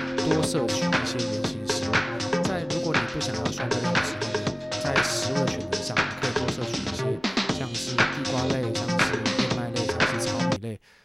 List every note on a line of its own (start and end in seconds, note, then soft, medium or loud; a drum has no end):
0.00 6.95 C4 medium
0.00 6.95 F4 medium
0.00 3.44 C5 medium
0.06 snare soft
0.17 0.39 F1 loud
0.17 0.25 G#2 medium
0.17 cross-stick medium
0.17 open hi-hat medium
0.17 shaker medium
0.31 0.45 F2 loud
0.31 cross-stick medium
0.31 closed hi-hat soft
0.31 shaker soft
0.43 0.48 F3 loud
0.43 kick loud
0.43 closed hi-hat medium
0.43 shaker soft
0.56 0.67 A#2 medium
0.56 closed hi-hat soft
0.69 0.90 F1 medium
0.69 0.76 G#2 loud
0.69 closed hi-hat medium
0.69 open hi-hat loud
0.69 shaker medium
0.81 0.92 F3 loud
0.81 shaker soft
0.94 1.08 F2 loud
0.94 kick loud
0.94 snare loud
0.94 clap loud
0.94 closed hi-hat medium
0.94 shaker soft
1.07 1.11 C3 medium
1.07 closed hi-hat soft
1.19 1.40 F1 medium
1.19 closed hi-hat medium
1.19 open hi-hat loud
1.19 shaker medium
1.33 shaker soft
1.44 1.49 C3 medium
1.44 kick loud
1.44 closed hi-hat medium
1.44 shaker soft
1.69 1.80 F1 loud
1.69 1.77 G#2 medium
1.69 cross-stick medium
1.69 closed hi-hat medium
1.69 open hi-hat loud
1.69 shaker medium
1.82 2.03 F1 medium
1.82 1.96 F2 loud
1.82 shaker soft
1.94 1.99 F3 loud
1.94 kick loud
1.94 snare loud
1.94 clap loud
1.94 closed hi-hat medium
1.94 shaker soft
2.08 2.18 A#2 medium
2.20 2.41 F1 loud
2.20 2.27 G#2 loud
2.20 closed hi-hat medium
2.20 open hi-hat medium
2.20 shaker medium
2.33 2.43 F3 loud
2.33 cross-stick medium
2.33 closed hi-hat medium
2.33 shaker soft
2.45 2.60 F2 loud
2.45 kick loud
2.45 closed hi-hat medium
2.45 shaker soft
2.58 2.62 C3 medium
2.58 closed hi-hat soft
2.70 2.91 F1 medium
2.70 kick medium
2.70 closed hi-hat medium
2.70 open hi-hat loud
2.70 shaker medium
2.84 shaker soft
2.95 3.00 C3 medium
2.95 kick loud
2.95 snare loud
2.95 clap loud
2.95 closed hi-hat medium
2.95 shaker soft
3.08 snare medium
3.08 closed hi-hat medium
3.21 3.42 F1 medium
3.21 3.28 G#2 medium
3.21 closed hi-hat medium
3.21 open hi-hat medium
3.21 shaker medium
3.34 3.47 F2 loud
3.34 shaker soft
3.45 3.50 F3 loud
3.45 6.98 D#5 medium
3.45 kick loud
3.45 closed hi-hat medium
3.45 shaker soft
3.59 3.69 A#2 medium
3.59 clap soft
3.71 3.82 F1 loud
3.71 3.78 G#2 loud
3.71 cross-stick medium
3.71 closed hi-hat medium
3.71 open hi-hat loud
3.71 shaker medium
3.84 4.05 F1 medium
3.84 3.94 F3 loud
3.84 snare soft
3.84 shaker soft
3.96 4.11 F2 loud
3.96 kick loud
3.96 snare loud
3.96 clap loud
3.96 closed hi-hat medium
3.96 shaker soft
4.09 4.13 C3 medium
4.09 snare soft
4.21 4.43 F1 loud
4.21 cross-stick medium
4.21 open hi-hat medium
4.21 shaker medium
4.34 cross-stick medium
4.34 closed hi-hat medium
4.34 shaker soft
4.47 4.51 C3 medium
4.47 kick loud
4.47 closed hi-hat medium
4.47 shaker soft
4.60 closed hi-hat soft
4.72 4.93 F1 medium
4.72 4.79 G#2 medium
4.72 snare loud
4.72 closed hi-hat medium
4.72 open hi-hat loud
4.72 shaker medium
4.85 4.99 F2 loud
4.85 shaker soft
4.97 5.01 F3 loud
4.97 kick loud
4.97 snare loud
4.97 clap loud
4.97 closed hi-hat medium
4.97 shaker soft
5.10 5.20 A#2 medium
5.10 closed hi-hat medium
5.22 5.43 F1 medium
5.22 5.29 G#2 loud
5.22 closed hi-hat medium
5.22 open hi-hat medium
5.22 shaker medium
5.35 5.45 F3 loud
5.35 shaker soft
5.47 5.62 F2 loud
5.47 kick loud
5.47 closed hi-hat medium
5.47 shaker soft
5.60 5.65 C3 medium
5.60 closed hi-hat soft
5.72 5.84 F1 loud
5.72 cross-stick medium
5.72 closed hi-hat medium
5.72 open hi-hat loud
5.72 shaker medium
5.86 6.07 F1 medium
5.86 shaker soft
5.98 6.02 C3 medium
5.98 kick loud
5.98 snare loud
5.98 clap loud
5.98 closed hi-hat medium
5.98 shaker soft
6.11 closed hi-hat soft
6.23 6.44 F1 loud
6.23 6.30 G#2 medium
6.23 cross-stick medium
6.23 snare loud
6.23 clap soft
6.23 closed hi-hat medium
6.23 open hi-hat medium
6.23 shaker medium
6.36 6.50 F2 loud
6.36 cross-stick medium
6.36 snare medium
6.36 closed hi-hat medium
6.36 shaker soft
6.48 6.53 F3 loud
6.48 kick loud
6.48 snare loud
6.48 closed hi-hat medium
6.48 shaker soft
6.61 6.75 A#2 medium
6.61 snare loud
6.61 closed hi-hat medium
6.74 6.81 F1 medium
6.74 6.95 C2 medium
6.74 kick medium
6.74 snare loud
6.74 closed hi-hat medium
6.74 open hi-hat loud
6.74 shaker medium
6.86 6.97 F2 loud
6.86 snare loud
6.86 closed hi-hat medium
6.86 closed hi-hat soft
6.86 shaker soft
6.99 7.13 C3 loud
7.12 7.19 F1 loud
7.24 snare medium
7.37 snare medium
7.49 7.64 F2 loud
7.49 10.56 C4 medium
7.49 10.56 F4 medium
7.49 10.56 C5 medium
7.49 kick loud
7.49 closed hi-hat medium
7.49 crash loud
7.49 shaker soft
7.62 7.66 C3 medium
7.74 7.85 F1 loud
7.74 closed hi-hat medium
7.74 open hi-hat loud
7.74 shaker medium
7.87 8.08 F1 medium
7.87 snare soft
7.87 closed hi-hat soft
7.87 shaker soft
7.99 8.04 C3 medium
7.99 kick loud
7.99 snare loud
7.99 clap loud
7.99 closed hi-hat medium
7.99 closed hi-hat loud
7.99 shaker soft
8.13 snare soft
8.13 closed hi-hat soft
8.25 8.46 F1 loud
8.25 8.32 G#2 medium
8.25 open hi-hat medium
8.25 shaker medium
8.38 8.52 F2 loud
8.38 closed hi-hat medium
8.38 shaker soft
8.50 8.54 F3 loud
8.50 kick loud
8.50 closed hi-hat medium
8.50 closed hi-hat loud
8.50 shaker soft
8.63 8.73 A#2 medium
8.63 closed hi-hat soft
8.75 8.96 F1 medium
8.75 8.82 G#2 loud
8.75 closed hi-hat medium
8.75 open hi-hat loud
8.75 shaker medium
8.88 8.98 F3 loud
8.88 shaker soft
9.00 9.15 F2 loud
9.00 kick loud
9.00 snare loud
9.00 clap loud
9.00 closed hi-hat medium
9.00 shaker soft
9.02 closed hi-hat loud
9.13 9.17 C3 medium
9.13 cross-stick medium
9.13 closed hi-hat medium
9.26 9.47 F1 medium
9.26 snare medium
9.26 closed hi-hat medium
9.26 open hi-hat medium
9.26 shaker medium
9.39 snare medium
9.39 shaker soft
9.50 9.55 C3 medium
9.50 kick loud
9.50 closed hi-hat loud
9.50 closed hi-hat medium
9.50 shaker soft
9.76 9.87 F1 loud
9.76 9.83 G#2 medium
9.76 closed hi-hat medium
9.76 open hi-hat loud
9.76 shaker medium
9.89 10.10 F1 medium
9.89 10.03 F2 loud
9.89 cross-stick medium
9.89 closed hi-hat soft
9.89 shaker soft
10.00 10.06 F3 loud
10.00 kick loud
10.00 snare loud
10.00 clap loud
10.00 closed hi-hat medium
10.00 shaker soft
10.14 10.24 A#2 medium
10.14 closed hi-hat soft
10.26 10.48 F1 loud
10.26 10.34 G#2 loud
10.26 closed hi-hat medium
10.26 open hi-hat medium
10.26 shaker medium
10.39 10.50 F3 loud
10.39 closed hi-hat medium
10.39 shaker soft
10.52 10.56 F2 loud
10.52 kick loud
10.52 closed hi-hat medium
10.52 shaker soft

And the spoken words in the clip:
多摄取一些原型食物，在如果你不想要算热量的时候呢，在食物的选择上，你可以多摄取一些像是地瓜类、像是燕麦类、像是糙米类，